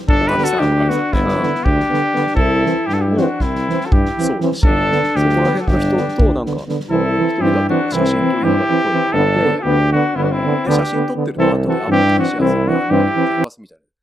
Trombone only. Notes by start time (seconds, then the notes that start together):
0.37 D3
0.89 D3
1.42 D3
1.92 D3
2.14 D3
2.65 E3
3.17 E3
3.69 E3
4.18 E3
4.41 E3
4.91 D3
5.43 D3
5.96 D3
6.46 D3
6.68 D3
6.90 E3
7.18 E3
7.42 E3
7.70 E3
7.93 E3
8.20 E3
8.43 E3
8.70 E3
8.92 E3
9.14 D3
9.42 D3
9.65 D3
9.93 D3
10.17 D3
10.45 D3
10.69 D3
10.94 D3
11.16 D3
11.38 E3
11.66 E3
11.89 E3
12.17 E3
12.40 E3
12.68 E3
12.90 E3
13.15 E3
13.38 E3